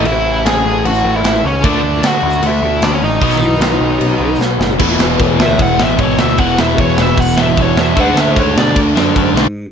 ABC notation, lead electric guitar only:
X:1
M:4/4
L:1/16
Q:1/4=151
K:Bmix
V:1 name="Lead electric guitar"
[Ee]4 [Gg]4 [Ff]3 [Ee]3 [Cc]2 | [=D=d]4 [Ff]4 [Ee]4 [Dd] [Cc] [^D^d]2- | [Dd]12 z4 | [K:Dlyd] z6 e2 f2 e2 c2 e2 |
f2 e2 c2 e2 f2 e2 c2 e2 | f2 e2 c2 d2 z8 |]